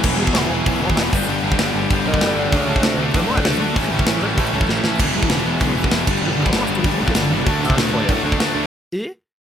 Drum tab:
CC |x---------------|----------------|----------------|----------------|
HH |----o---o---o---|o---o---o---o---|o---o---o---o---|o---o---o-------|
SD |----o-------o---|----o-------o---|----o-------o---|----o-------o-o-|
BD |o--o----o--o--o-|---o----o--o----|o--o----o--o----|o--o----o--o----|

CC |x-------------x-|----------------|----------------|
HH |o---o---o---o---|----o---o---o---|o---o---o---o---|
SD |----o-------o---|----o-------o---|----o-------o---|
BD |o--o----o--o--o-|---o----o--o----|o--o----o--o----|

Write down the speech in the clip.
vidéos par an, grand max. Euh, vraiment à la The Grit Review. C'est pour ça que je mets toutes les vidéos de The Grit Review où il explique comment il fait, parce que je veux vraiment un storytelling à son niveau. Pour vidéos. Incroyable. Et